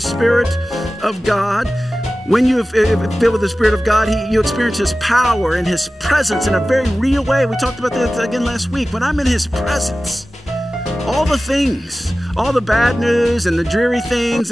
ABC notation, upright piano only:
X:1
M:4/4
L:1/8
Q:"Swing" 1/4=150
K:Gblyd
V:1 name="Upright piano"
B c d3 z3 | e f g3 z3 | =B2 d =d =e2 d2 | e f g2 e2 f g |
_f2 z2 f g2 z | z8 | z4 _f =f2 z | z8 |
z4 _f g2 z |]
V:2 name="Upright piano"
[_F,A,B,D] z2 [F,A,B,C] z4 | z6 [E,F,B,D]2 | z6 [^F,^G,=B,=D]2 | z6 z [A,=A,D_F]- |
[A,=A,D_F]2 z4 z [=F,_A,B,E]- | [F,A,B,E]2 z4 z [F,A,B,E]- | [F,A,B,E]2 z4 [F,A,B,E]2 | z6 z [_F,A,B,D]- |
[_F,A,B,D]2 z4 z [E,=F,B,D] |]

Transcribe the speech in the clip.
Spirit of God, when you filled with the Spirit of God, he, you experience His power and His presence in a very real way. We talked about that again last week. When I'm in His presence, all the things, all the bad news and the dreary things